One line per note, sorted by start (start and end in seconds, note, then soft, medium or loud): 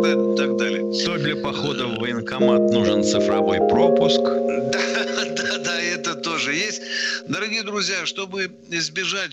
0.00 1.33 G#3 medium
0.00 1.34 F4 medium
0.00 1.34 A#4 medium
0.00 1.35 C5 medium
0.00 2.42 D#5 soft
0.00 3.79 C6 medium
2.40 3.23 G#3 medium
2.40 2.86 F4 medium
2.40 2.86 A#4 medium
2.40 2.87 D#5 medium
2.87 3.13 D#4 soft
2.87 3.13 C5 medium
3.15 3.32 G4 soft
3.15 3.31 D#5 medium
3.32 3.59 A#4 soft
3.32 3.58 G5 medium
3.61 4.04 G#4 soft
3.61 4.03 F5 medium
3.74 8.23 A#3 medium
3.74 8.26 G4 medium
3.80 8.29 C5 medium
3.80 8.32 C#5 medium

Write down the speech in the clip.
далее, и так далее. То для похода в военкомат нужен цифровой пропуск. Да, да, да, это тоже есть. Дорогие друзья, чтобы избежать